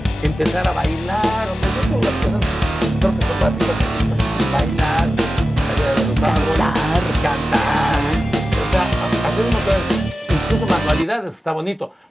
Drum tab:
CC |x-x-x-x-|x-x-x-x-|x-x-x-x-|x-x-x-x-|
SD |--o---o-|--o---o-|--o---o-|--o---o-|
BD |oo-oo---|oo-ooo-o|oo-ooo-o|oo-ooo-o|

CC |x-x-x-x-|xxxxxxxx|xxxxxxxx|
SD |--o---oo|--o---o-|--o---o-|
BD |oo-oo---|oo-ooo--|oo--oo-o|